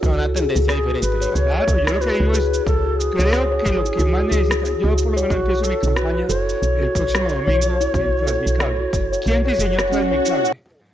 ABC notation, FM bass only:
X:1
M:4/4
L:1/16
Q:"Swing 16ths" 1/4=91
K:F#m
V:1 name="FM bass" clef=bass
C,,3 C,,3 G,,, z C,, z C,,3 C,,3 | C,,3 C,,3 G,,, z C,, z C,,3 C,,3 | B,,,3 B,,,3 F,,, z B,,, z B,,,3 B,,,3 | B,,,3 B,,,3 F,,, z B,,, z F,,,3 B,,, z2 |]